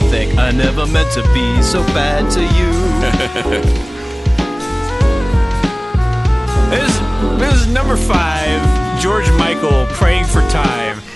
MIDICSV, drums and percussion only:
0, 0, Header, 1, 2, 480
1, 0, Start_track
1, 0, Tempo, 625000
1, 8, Time_signature, 4, 2, 24, 8
1, 8387, End_track
2, 0, Start_track
2, 0, Title_t, "Drums"
2, 6, Note_on_c, 9, 51, 74
2, 8, Note_on_c, 9, 36, 121
2, 82, Note_off_c, 9, 51, 0
2, 85, Note_off_c, 9, 36, 0
2, 258, Note_on_c, 9, 36, 96
2, 335, Note_off_c, 9, 36, 0
2, 391, Note_on_c, 9, 51, 64
2, 468, Note_off_c, 9, 51, 0
2, 483, Note_on_c, 9, 44, 52
2, 483, Note_on_c, 9, 51, 66
2, 488, Note_on_c, 9, 38, 115
2, 559, Note_off_c, 9, 44, 0
2, 559, Note_off_c, 9, 51, 0
2, 565, Note_off_c, 9, 38, 0
2, 723, Note_on_c, 9, 36, 79
2, 800, Note_off_c, 9, 36, 0
2, 865, Note_on_c, 9, 51, 52
2, 942, Note_off_c, 9, 51, 0
2, 958, Note_on_c, 9, 36, 80
2, 960, Note_on_c, 9, 51, 67
2, 1035, Note_off_c, 9, 36, 0
2, 1036, Note_off_c, 9, 51, 0
2, 1194, Note_on_c, 9, 36, 71
2, 1271, Note_off_c, 9, 36, 0
2, 1346, Note_on_c, 9, 51, 58
2, 1422, Note_off_c, 9, 51, 0
2, 1441, Note_on_c, 9, 44, 61
2, 1441, Note_on_c, 9, 51, 70
2, 1444, Note_on_c, 9, 38, 103
2, 1518, Note_off_c, 9, 44, 0
2, 1518, Note_off_c, 9, 51, 0
2, 1521, Note_off_c, 9, 38, 0
2, 1833, Note_on_c, 9, 51, 49
2, 1910, Note_off_c, 9, 51, 0
2, 1924, Note_on_c, 9, 51, 84
2, 1925, Note_on_c, 9, 36, 125
2, 2000, Note_off_c, 9, 51, 0
2, 2002, Note_off_c, 9, 36, 0
2, 2311, Note_on_c, 9, 51, 65
2, 2387, Note_off_c, 9, 51, 0
2, 2403, Note_on_c, 9, 44, 56
2, 2403, Note_on_c, 9, 51, 72
2, 2409, Note_on_c, 9, 38, 102
2, 2480, Note_off_c, 9, 44, 0
2, 2480, Note_off_c, 9, 51, 0
2, 2486, Note_off_c, 9, 38, 0
2, 2786, Note_on_c, 9, 51, 57
2, 2799, Note_on_c, 9, 36, 90
2, 2863, Note_off_c, 9, 51, 0
2, 2875, Note_off_c, 9, 36, 0
2, 2884, Note_on_c, 9, 51, 70
2, 2961, Note_off_c, 9, 51, 0
2, 3268, Note_on_c, 9, 51, 57
2, 3274, Note_on_c, 9, 36, 86
2, 3345, Note_off_c, 9, 51, 0
2, 3350, Note_off_c, 9, 36, 0
2, 3366, Note_on_c, 9, 44, 54
2, 3366, Note_on_c, 9, 51, 80
2, 3369, Note_on_c, 9, 38, 120
2, 3443, Note_off_c, 9, 44, 0
2, 3443, Note_off_c, 9, 51, 0
2, 3446, Note_off_c, 9, 38, 0
2, 3754, Note_on_c, 9, 51, 56
2, 3831, Note_off_c, 9, 51, 0
2, 3846, Note_on_c, 9, 51, 90
2, 3847, Note_on_c, 9, 36, 126
2, 3922, Note_off_c, 9, 51, 0
2, 3924, Note_off_c, 9, 36, 0
2, 4098, Note_on_c, 9, 36, 97
2, 4175, Note_off_c, 9, 36, 0
2, 4231, Note_on_c, 9, 51, 63
2, 4308, Note_off_c, 9, 51, 0
2, 4324, Note_on_c, 9, 44, 57
2, 4324, Note_on_c, 9, 51, 70
2, 4329, Note_on_c, 9, 38, 123
2, 4400, Note_off_c, 9, 44, 0
2, 4400, Note_off_c, 9, 51, 0
2, 4406, Note_off_c, 9, 38, 0
2, 4565, Note_on_c, 9, 36, 74
2, 4641, Note_off_c, 9, 36, 0
2, 4707, Note_on_c, 9, 51, 49
2, 4784, Note_off_c, 9, 51, 0
2, 4800, Note_on_c, 9, 36, 84
2, 4801, Note_on_c, 9, 51, 79
2, 4877, Note_off_c, 9, 36, 0
2, 4878, Note_off_c, 9, 51, 0
2, 5037, Note_on_c, 9, 36, 66
2, 5114, Note_off_c, 9, 36, 0
2, 5190, Note_on_c, 9, 51, 66
2, 5267, Note_off_c, 9, 51, 0
2, 5285, Note_on_c, 9, 44, 60
2, 5285, Note_on_c, 9, 51, 82
2, 5288, Note_on_c, 9, 38, 114
2, 5362, Note_off_c, 9, 44, 0
2, 5362, Note_off_c, 9, 51, 0
2, 5364, Note_off_c, 9, 38, 0
2, 5678, Note_on_c, 9, 51, 51
2, 5755, Note_off_c, 9, 51, 0
2, 5764, Note_on_c, 9, 51, 85
2, 5768, Note_on_c, 9, 36, 123
2, 5841, Note_off_c, 9, 51, 0
2, 5845, Note_off_c, 9, 36, 0
2, 6154, Note_on_c, 9, 51, 61
2, 6231, Note_off_c, 9, 51, 0
2, 6247, Note_on_c, 9, 44, 52
2, 6247, Note_on_c, 9, 51, 80
2, 6253, Note_on_c, 9, 38, 126
2, 6324, Note_off_c, 9, 44, 0
2, 6324, Note_off_c, 9, 51, 0
2, 6330, Note_off_c, 9, 38, 0
2, 6631, Note_on_c, 9, 51, 50
2, 6643, Note_on_c, 9, 36, 97
2, 6707, Note_off_c, 9, 51, 0
2, 6720, Note_off_c, 9, 36, 0
2, 6725, Note_on_c, 9, 51, 67
2, 6802, Note_off_c, 9, 51, 0
2, 6882, Note_on_c, 9, 38, 41
2, 6958, Note_off_c, 9, 38, 0
2, 7111, Note_on_c, 9, 51, 60
2, 7118, Note_on_c, 9, 36, 97
2, 7188, Note_off_c, 9, 51, 0
2, 7194, Note_off_c, 9, 36, 0
2, 7209, Note_on_c, 9, 44, 55
2, 7209, Note_on_c, 9, 51, 80
2, 7211, Note_on_c, 9, 38, 118
2, 7285, Note_off_c, 9, 44, 0
2, 7285, Note_off_c, 9, 51, 0
2, 7288, Note_off_c, 9, 38, 0
2, 7453, Note_on_c, 9, 38, 43
2, 7455, Note_on_c, 9, 36, 107
2, 7529, Note_off_c, 9, 38, 0
2, 7532, Note_off_c, 9, 36, 0
2, 7602, Note_on_c, 9, 51, 54
2, 7604, Note_on_c, 9, 38, 37
2, 7678, Note_off_c, 9, 51, 0
2, 7681, Note_off_c, 9, 38, 0
2, 7692, Note_on_c, 9, 36, 116
2, 7692, Note_on_c, 9, 51, 76
2, 7768, Note_off_c, 9, 36, 0
2, 7768, Note_off_c, 9, 51, 0
2, 7942, Note_on_c, 9, 36, 104
2, 8019, Note_off_c, 9, 36, 0
2, 8079, Note_on_c, 9, 51, 61
2, 8155, Note_off_c, 9, 51, 0
2, 8172, Note_on_c, 9, 44, 48
2, 8172, Note_on_c, 9, 51, 69
2, 8178, Note_on_c, 9, 38, 120
2, 8249, Note_off_c, 9, 44, 0
2, 8249, Note_off_c, 9, 51, 0
2, 8254, Note_off_c, 9, 38, 0
2, 8387, End_track
0, 0, End_of_file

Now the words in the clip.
think, I never meant to be so bad to you. This is, this is number five, George Michael, Praying for Time.